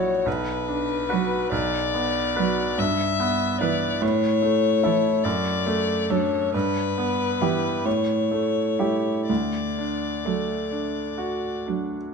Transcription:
Already playing: A#1 F#3 E4 F#4 C#5
0.26 B1 B4
0.68 D4
1.09 F#3 F#4 B4
1.51 B1 D5
1.94 B3
2.36 F#3 F#4 B4
2.78 G2 E5
3.20 B3
3.61 E3 E4 B4 D5
4.02 A2 C#5
4.42 A3
4.83 E3 E4 A4
5.23 F#2 D5
5.66 A3
6.10 F#3 D4 A4 C#5
6.54 G2 B4
6.98 B3
7.42 E3 E4 G4
7.85 A2 C#5
8.31 A3
8.79 G3 E4 G4
9.29 D2 D5
9.78 D4
10.25 F#3 A3
10.71 D4
11.18 F#4
11.67 F#3 D4

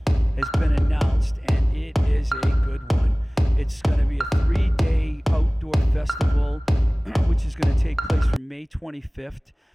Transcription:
0.07 kick
0.43 high woodblock
0.54 kick
0.78 kick
1.01 kick
1.48 kick
1.96 kick
2.32 high woodblock
2.43 kick
2.90 kick
3.37 kick
3.85 kick
4.21 high woodblock
4.32 kick
4.56 kick
4.79 kick
5.26 kick
5.74 kick
6.10 high woodblock
6.21 kick
6.68 kick
7.15 kick
7.63 kick
7.99 high woodblock
8.10 kick
8.22 high woodblock

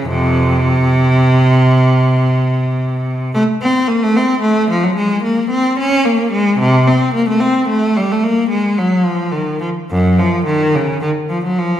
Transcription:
0.05 F2 C3
3.34 A3
3.62 C4
3.88 A#3
4.03 A3
4.16 C4
4.41 A3
4.70 F3
4.83 F#3
4.96 G#3
5.23 A#3
5.50 C4
5.79 C#4
6.05 A#3
6.32 G#3
6.59 C3
6.87 C4
7.14 A#3
7.29 A3
7.40 C4
7.69 A3
7.97 G3
8.12 A3
8.23 A#3
8.50 G#3
8.78 F#3
9.05 F3
9.32 D#3
9.60 F3
9.91 F#2
10.19 F3
10.45 D#3
10.75 C#3
11.02 D#3
11.29 F3
11.45 F#3
11.59 F3

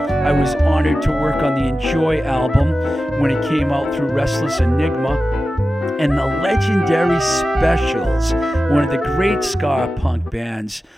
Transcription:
0.07 F#1 F#4 D5
0.21 C#5
0.35 A#3 C#4 F#4
0.45 D5
0.58 D#2 D4
0.85 A#3 C#4 F#4
0.95 E5
1.07 E1 C#4
1.34 B3 E4 G4
1.59 G1 B3
1.83 B3 E4 G4 C5
2.00 B4
2.08 A1 E4 C5
2.24 C5
2.34 C4 E4 A4
2.49 E5
2.59 E2 D#4 C5
2.71 B4
2.84 C4 E4 A4
2.98 C5
3.08 A1 C5
3.23 B4
3.34 C4 E4 A4
3.46 A4
3.58 E2 C5
3.83 C4 E4 A4 C5
3.97 B4
4.08 A1 E4 C5
4.22 C5
4.32 C4 E4 A4
4.46 E5
4.57 E2 G4 C5
4.71 B4
4.82 C4 E4 B4
4.97 C5
5.07 A1 A4 C5
5.20 B4
5.32 C4 E4 B4
5.46 A4
5.57 G2 C5
5.81 C4 E4 F#4
6.07 C2 G4 E5
6.30 C4 E4 G4
6.46 G5
6.56 G2
6.80 C4 E4 G4 F#5
7.05 C2 E5
7.20 D#5
7.27 C4 E4 G4
7.45 E5
7.55 B1 F#5
7.78 C4 E4 G4 C5
7.94 B4
8.04 A1 E4 C5
8.29 C4 E4 A4
8.42 E5
8.54 E2 C5
8.65 B4
8.75 C4 E4 A4
8.88 B4
9.01 B1 F#4 A4
9.29 B3 D#4 F#4
9.53 F#2 F#4
9.77 B3 D#4 A4
10.02 E2
10.26 B3 E4 G4

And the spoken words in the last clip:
I was honored to work on the Enjoy album when it came out through Restless Enigma and the legendary Specials, one of the great ska punk bands